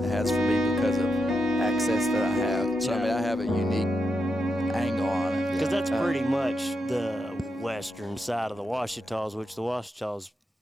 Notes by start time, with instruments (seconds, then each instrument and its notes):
Already playing: grand piano F#1 F#2 B3 D#4 F#4
0.24 grand piano B3 D#4 F#4, cello D#4
0.78 cello C#4
1.28 grand piano B3 D#4 F4, cello D#4
2.35 grand piano B3 D#4 F#4
3.47 grand piano F#2 G#3 A#3 F#4, cello C#4